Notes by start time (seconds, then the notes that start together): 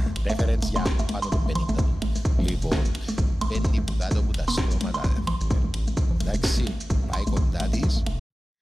Already playing: A1
0.06 A3
0.16 A1, closed hi-hat
0.29 A3, shaker
0.39 A3, kick, shaker
0.62 E1 A3, closed hi-hat
0.76 A3, low woodblock, shaker
0.86 kick, snare, shaker
0.99 A1 A3, shaker
1.09 A3, closed hi-hat
1.22 low woodblock, shaker
1.32 A1 A3, kick, shaker
1.46 A3
1.55 closed hi-hat, low conga, low woodblock
1.69 A1 A3, shaker
1.79 A3, kick, shaker
2.02 A1 A3, closed hi-hat
2.15 A3, shaker
2.25 kick, shaker
2.39 A3, low conga
2.48 E1 A3, closed hi-hat
2.62 shaker
2.72 A3, kick, snare, shaker
2.85 A1 A3, shaker
2.95 closed hi-hat
3.08 A3, shaker
3.18 A1 A3, kick, shaker
3.41 A3, closed hi-hat, low woodblock
3.55 A1 A3, shaker
3.65 kick, shaker
3.78 A3
3.88 A1 A3, closed hi-hat
4.01 shaker
4.11 A3, kick, shaker
4.25 A3
4.34 E1, closed hi-hat
4.48 B3, low woodblock, shaker
4.58 A3, kick, snare, shaker
4.71 A1 A3, shaker
4.81 A3, closed hi-hat
4.94 A3, low woodblock, shaker
5.04 A1, kick, shaker
5.18 A3
5.27 A3, closed hi-hat, low conga, low woodblock
5.41 A1, shaker
5.51 A3, kick, shaker
5.64 A3
5.74 A1, closed hi-hat
5.87 A3, shaker
5.97 A3, kick, shaker
6.11 low conga
6.20 E1 A3, closed hi-hat
6.34 A3, shaker
6.44 kick, snare, shaker
6.57 A1 A3, shaker
6.67 A3, closed hi-hat
6.80 shaker
6.90 A1 A3, kick, shaker
7.04 A3
7.13 closed hi-hat, low woodblock
7.27 A1 A3, shaker
7.37 A3, kick, shaker
7.60 A1 A3, closed hi-hat
7.73 A3, shaker
7.83 kick, shaker
7.97 A3
8.06 E1 A3, closed hi-hat